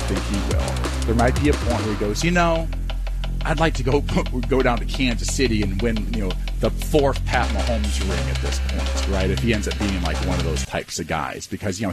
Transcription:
0.00 A#1
0.08 closed hi-hat
0.16 snare, closed hi-hat, ride
0.25 snare
0.33 snare, closed hi-hat, ride
0.42 snare
0.51 C2, kick, closed hi-hat, ride
0.59 snare, ride
0.68 snare, closed hi-hat
0.77 closed hi-hat, ride
0.85 C2, snare, closed hi-hat, ride
0.93 snare, closed hi-hat
1.02 closed hi-hat, ride
1.19 closed hi-hat, ride
1.28 closed hi-hat
1.36 kick, snare, closed hi-hat, ride
1.45 kick, closed hi-hat
1.53 snare, closed hi-hat, ride
1.62 kick, snare
1.70 G2, snare, closed hi-hat, ride
1.79 snare, ride
1.87 F1, closed hi-hat
2.04 closed hi-hat
2.21 closed hi-hat
2.38 closed hi-hat
2.56 closed hi-hat
2.73 closed hi-hat
2.90 closed hi-hat
3.07 closed hi-hat
3.24 closed hi-hat
3.41 closed hi-hat
3.58 closed hi-hat
3.75 closed hi-hat
3.92 closed hi-hat
4.09 closed hi-hat
4.26 closed hi-hat
4.43 closed hi-hat
4.60 closed hi-hat
4.77 closed hi-hat
4.94 closed hi-hat
5.11 closed hi-hat
5.28 closed hi-hat
5.45 closed hi-hat
5.62 closed hi-hat
5.79 closed hi-hat
5.96 closed hi-hat
6.13 closed hi-hat
6.30 closed hi-hat
6.48 closed hi-hat
6.65 closed hi-hat
6.82 closed hi-hat
6.99 closed hi-hat
7.16 closed hi-hat
7.33 C2, closed hi-hat, ride
7.42 snare
7.50 closed hi-hat, ride
7.58 snare
7.67 closed hi-hat, ride
7.84 closed hi-hat, open hi-hat
8.01 closed hi-hat, ride
8.10 snare
8.18 snare, closed hi-hat, ride
8.35 closed hi-hat, ride
8.44 snare
8.52 closed hi-hat, ride
8.69 closed hi-hat, ride
8.78 snare
8.86 snare, closed hi-hat, ride
8.95 snare
9.03 closed hi-hat, ride
9.12 snare
9.20 closed hi-hat, ride
9.37 closed hi-hat, ride
9.53 closed hi-hat, ride
9.71 closed hi-hat, ride
9.80 snare
9.88 closed hi-hat, ride
10.05 closed hi-hat, ride
10.14 snare
10.22 closed hi-hat, ride
10.30 snare
10.40 closed hi-hat, ride
10.56 closed hi-hat, open hi-hat

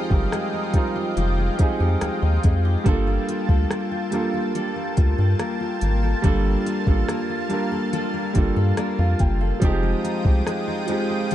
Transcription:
Already playing: F3 G#3 C4 D#4 F4 G4 G#4 D#5 F5 G5
0.09 G1 G3 C4 D#4 F4 G4, kick
0.14 A#4
0.32 G#3, cross-stick, closed hi-hat
0.54 D#4
0.73 G3 G#3 C4 D#4 F4, kick, closed hi-hat
0.78 A#4
0.96 G4
1.17 F1 F3 G4, closed hi-hat
1.38 G#3
1.57 F2 C4 D#4 F4 G4, kick, closed hi-hat
1.62 G#4
1.80 F2 G4
2.01 D#2 G#3, cross-stick, closed hi-hat
2.22 D#2 D#4
2.43 F2 G#3, kick, closed hi-hat
2.65 G4
2.84 G1 G3 A#3 D4 F4 A4 A5, kick, closed hi-hat
2.89 A4
3.07 A#3
3.29 F4, closed hi-hat
3.49 D2 A4, kick
3.71 A#3, cross-stick, closed hi-hat
3.91 F4
4.11 G3 A#3 D4 F4, closed hi-hat
4.16 A4
4.34 A4
4.55 G3 A4, closed hi-hat
4.76 A#3
4.97 D2 F4, kick, closed hi-hat
5.18 G2 A4
5.39 A#3, cross-stick, closed hi-hat
5.61 F4
5.81 G#1 A#3, closed hi-hat
6.03 A4
6.22 G1 G3 A#3 D4 F4 A4 F5, kick, closed hi-hat
6.27 A4
6.45 A#3
6.66 F4, closed hi-hat
6.86 A1 G3 A#3 D4 F4 A4, kick
6.90 A4
7.08 A#3, cross-stick, closed hi-hat
7.30 F4
7.49 G3 A#3 D4 F4, closed hi-hat
7.54 A#4
7.72 A4
7.93 G3 A4, closed hi-hat
8.14 A#3
8.33 G1 G3 A#3 D4 F4, kick, closed hi-hat
8.38 A4
8.56 G2 A4
8.77 A#3 D5, cross-stick, closed hi-hat
8.98 F2 F4 F5
9.19 F#1 A#3 G5, kick, closed hi-hat
9.41 A4 F5
9.60 F1 F3 G3 G#3 C4 D#4 F4 G4 G5 D#6, kick, closed hi-hat
9.65 G#3 G4
9.83 G#3
10.04 D#4, closed hi-hat
10.25 C2 G4, kick
10.47 G#3, cross-stick, closed hi-hat
10.68 D#4
10.87 F3 G#3 C4 D#4, closed hi-hat
10.92 G4
11.10 G4
11.31 F3, closed hi-hat

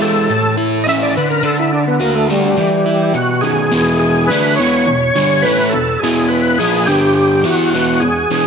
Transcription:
Already playing: E3 E4
0.01 G#3 A4
0.30 A2
0.57 E4
0.84 C#4 D#5
0.89 E5
1.02 D5
1.17 D3 B4
1.30 A#4
1.43 D3 A4
1.59 E4
1.73 D4
1.88 B3
2.00 A#3 F#4
2.15 A3
2.30 G3 A3
2.58 E3
2.86 E4
3.14 B2 F#4
3.41 D#3 G#4
3.72 E2 B2 E3
3.99 G#4
4.27 D3 A3 D4 B4
4.56 B2 C#5
4.60 E2 E3
4.87 E2 B2
5.16 G2 D3 G3
5.42 A2 E3 A3 B4
5.69 A4
5.74 E2 B2
5.99 G#4
6.04 E2 B2 E3
6.28 B4
6.58 A#2 F3 A#3 G#4
6.86 G2 D3 G3 G4
7.15 G4
7.44 E3 B3 E4 F#4
7.71 E2 B2 E3 F#4
8.00 E2 B2 G#4
8.31 E2 B2 E3

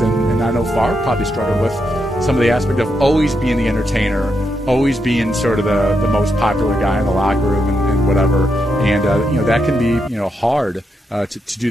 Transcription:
Already playing: A1 F4 A4
0.11 G1 G2
0.47 F1 F2
0.65 F1 F2 G#4 F5
0.84 G4
1.03 G#1 G#2
1.20 G#4
1.38 G1 G2 A#4 D#5
1.56 G#4
1.74 F1 F2 D5
1.92 G4
2.10 F#1 F#2 F#4 A4
2.28 D4
2.46 G1 G2
2.65 C4
2.83 G1 G2 D4 B4
3.02 D#4
3.21 F4
3.39 D#4
3.58 D4
3.95 B3
4.13 C4
4.32 D4
4.69 D#4
4.88 F4
5.05 C2 C3 D#4
5.23 A#1 A#2 C5
5.42 G#1 G#2
5.60 G1 G2 D5
5.79 D#5
5.96 D5
6.32 C5
6.50 B1 B2 D4 B4
6.67 G4
6.85 C4
7.03 F4
7.21 B1 B2 D4 G4
7.39 G#4
7.74 G4
7.93 F4
8.11 G4
8.29 B4
8.47 D5
8.65 C2 C3 D#4 C5
9.02 D2 D3
9.21 D#2 D#3
9.38 D2 D3 F4 D5
9.57 D#5
9.75 C2 C3
9.93 F5

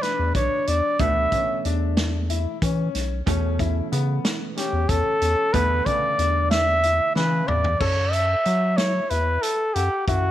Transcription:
Already playing: B2 E3 A3 D4
0.02 D4 B4, snare, closed hi-hat
0.19 E2
0.35 B1 D4 C#5, kick, closed hi-hat
0.67 E2 D4 D5, closed hi-hat
0.99 D2 B2 E3 A3 B3 D4 E5, kick, closed hi-hat
1.32 C#4, kick, closed hi-hat
1.65 E2 D4, closed hi-hat
1.97 snare, closed hi-hat
2.30 E4, closed hi-hat
2.62 E3 C#4, kick, closed hi-hat
2.95 B1, snare, closed hi-hat
3.26 E2 B2 E3 A3 C#4, kick, closed hi-hat
3.59 E4, kick, closed hi-hat
3.92 C#3 B3, closed hi-hat
4.25 snare, closed hi-hat
4.57 C#4 G4, snare, closed hi-hat
4.73 E2
4.89 E2 C#4 A4, kick, closed hi-hat
5.22 E2 C#4, closed hi-hat
5.53 E2 B2 D3 E3 A3 B3 B4, kick, closed hi-hat
5.86 C#3 D5, kick, closed hi-hat
6.19 E2 D4, closed hi-hat
6.51 E5, snare, closed hi-hat
6.83 E4, closed hi-hat
7.16 C#3 E3 B4, snare
7.48 E2 D5, mid tom
7.64 floor tom
7.80 F#2 A4 C#5, kick, crash
8.13 E5, closed hi-hat
8.45 F#3 F#4, closed hi-hat
8.77 E4 C#5, snare, closed hi-hat
9.10 E2 E4 B4, closed hi-hat
9.42 A4, closed hi-hat
9.74 F#2 G4 F#5, closed hi-hat
10.07 F#2 E4 F#4, kick, closed hi-hat

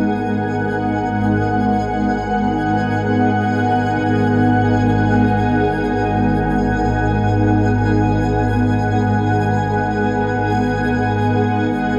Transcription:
Already playing: G#1 G#3 B3 D#4 G#4 A#4 F#5 G#5

